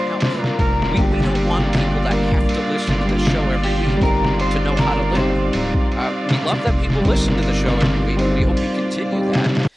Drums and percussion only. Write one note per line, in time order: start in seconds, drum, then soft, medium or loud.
0.20 snare loud
0.20 ride medium
0.44 snare soft
0.59 kick medium
0.59 ride medium
0.82 snare soft
0.97 kick loud
0.97 ride medium
1.20 snare soft
1.35 ride medium
1.58 snare soft
1.73 snare loud
1.73 ride medium
2.11 ride medium
2.32 kick loud
2.49 ride medium
2.87 snare medium
2.87 ride medium
3.09 ride soft
3.25 snare loud
3.25 ride medium
3.63 open hi-hat medium
3.87 snare soft
4.01 kick loud
4.01 ride medium
4.25 snare medium
4.40 ride medium
4.77 snare loud
4.77 ride medium
5.15 snare soft
5.15 ride medium
5.53 ride loud
5.74 kick loud
5.92 ride medium
6.29 snare loud
6.29 ride medium
6.52 snare soft
6.67 kick medium
6.67 ride medium
6.90 snare soft
7.05 kick loud
7.05 ride medium
7.28 snare soft
7.43 ride medium
7.66 snare soft
7.81 snare loud
7.81 ride medium
8.19 ride medium
8.40 kick medium
8.57 ride medium
9.33 snare medium
9.33 ride medium
9.44 snare medium
9.44 ride medium
9.55 snare medium
9.55 ride medium
9.63 ride medium